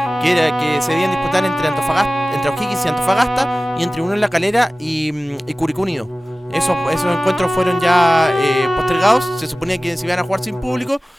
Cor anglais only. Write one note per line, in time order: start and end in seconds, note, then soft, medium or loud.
0.06 0.90 B3 medium
0.89 1.34 C#4 medium
1.32 1.74 D4 medium
1.73 2.56 C#4 medium
2.57 4.26 B3 medium
6.53 6.97 C#4 medium
6.96 7.40 D4 medium
7.39 7.79 F#4 medium
7.81 8.24 F#4 medium
8.23 8.63 G4 medium
8.62 9.44 F#4 medium